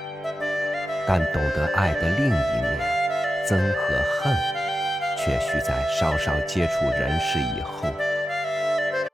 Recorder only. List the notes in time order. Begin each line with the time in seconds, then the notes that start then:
0.24 E5
0.40 D5
0.74 F5
0.88 E5
1.19 D5
1.35 C5
1.67 D5
1.81 D5
1.88 E5
1.95 D5
2.30 E5
2.62 D5
2.79 F5
3.09 E5
3.24 D5
3.58 C5
3.74 D5
4.20 G5
4.54 F5
4.68 G5
5.01 F5
5.17 E5
5.48 D5
5.65 E5
5.96 E5
6.12 D5
6.59 E5
6.92 D5
7.07 G5
7.82 E5
7.98 D5
8.28 F5
8.44 E5
8.78 D5
8.92 C5
9.05 D5